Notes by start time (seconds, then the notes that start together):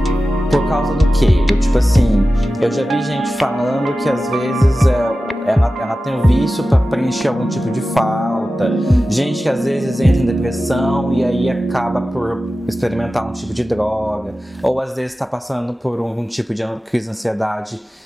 Already playing: D#1 D#3 F#3 A#3 C#4 F4 A#4 D#5 A#5 C6 C#6
0.05 F#4, closed hi-hat
0.52 A#3 A#5, closed hi-hat
1.00 D#1 C#4, closed hi-hat
1.28 D#1, kick
1.48 A#3, finger snap, closed hi-hat
1.76 A#1
1.95 D#1 A#2 G#3 A#3 C4 D4 G#4 D5 F5, kick, closed hi-hat
2.43 closed hi-hat
2.90 G#5, closed hi-hat
3.38 finger snap, closed hi-hat
3.85 C6, closed hi-hat
4.33 D6, closed hi-hat
4.61 kick
4.81 D6, kick, closed hi-hat
5.29 finger snap, closed hi-hat
5.56 kick
5.76 C6, closed hi-hat
6.23 D#3 F#3 G#3 A#3 F4 C#5 A#5, kick
6.72 kick
7.21 finger snap
8.15 D#5
8.62 G#3 A#3 F4
8.90 kick
10.02 D#2 F#3 A#3 C#5 D#5, kick, crash
10.08 C#4 F4